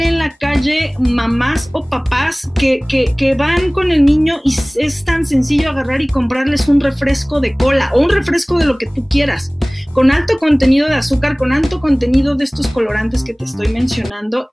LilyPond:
<<
  \new Staff \with { instrumentName = "Picked electric bass" } { \clef bass \time 4/4 \key bes \dorian \tempo 4 = 119 d,8 r16 d,8 r16 g,,8 c,8 bes,,8 f,,8 e,,8 | f,,8 r16 f,,8 r16 bes,,8 bes,,8 des,8 des,8 des,8 | d,8 r16 d,8 r16 g,,8 c,8 bes,,8 f,,8 e,,8 | f,,8 r16 f,,16 c,8 bes,,8 des,8 des,8 ees,8 des,8 |
d,8 r16 d,8 r16 g,,8 bes,,8 f,,8 g,,8 e,,8 | f,,8 r16 f,,8 r16 bes,,8 bes,,8 des,8 des,8 des,8 | d,8 r16 d,8 r16 c,8 c16 r16 c16 g,16 r16 f,,16 ees,,16 e,,16 | }
  \new DrumStaff \with { instrumentName = "Drums" } \drummode { \time 4/4 <hh bd>16 hh16 hh16 hh16 <bd sn>16 hh16 hho16 hh16 <hh bd>8 hh16 hh16 <bd sn>16 hh16 hho16 hh16 | <hh bd>16 hh16 hh16 hh16 <bd sn>8 hho16 hh16 <hh bd>16 hh16 hh16 <hh sn>16 <bd sn>16 hh16 hho16 hh16 | <hh bd>16 hh16 hh16 hh16 <bd sn>16 hh16 hho16 hh16 <hh bd>16 hh16 hh16 <hh sn>16 <bd sn>16 hh16 hho16 hh16 | <hh bd>16 hh16 hh16 hh16 <bd sn>8 hho16 hh16 <hh bd>16 hh16 hh16 hh16 <bd sn>8 hho16 hh16 |
<hh bd>8 hh16 hh16 <bd sn>16 hh16 hho16 hh16 <hh bd>16 hh16 hh16 hh16 <bd sn>16 hh16 hho16 hh16 | <hh bd>8 hh16 hh16 <bd sn>8 hho16 hh16 <hh bd>16 hh16 hh16 <hh sn>16 <bd sn>8 hho16 hh16 | <hh bd>16 hh16 hh16 hh16 <bd sn>16 hh16 hho16 hh16 <hh bd>16 hh16 hh16 hh16 <bd sn>16 sn16 sn16 sn16 | }
>>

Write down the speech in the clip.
en la calle mamás o papás que, que, van con el niño y es tan sencillo agarrar y comprarles un refresco de cola o un refresco de lo que tú quieras, con alto contenido de azúcar, con alto contenido de estos colorantes que te estoy mencionando.